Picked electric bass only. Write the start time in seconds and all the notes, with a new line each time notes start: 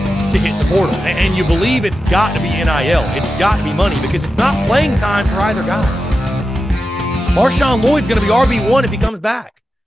Already playing: G1
0.33 G#1
0.62 D1
1.21 G#1
1.49 D1
1.77 D1
2.07 G1
2.65 G#1
2.94 D1
3.52 G#1
3.80 D1
4.10 D1
4.39 G1
4.97 G#1
5.25 D1
5.54 A1
5.83 F1
6.12 C2
6.42 C2
6.70 F2
7.29 F2
7.57 C2
8.15 F2
8.44 C2
8.73 C2
9.01 F2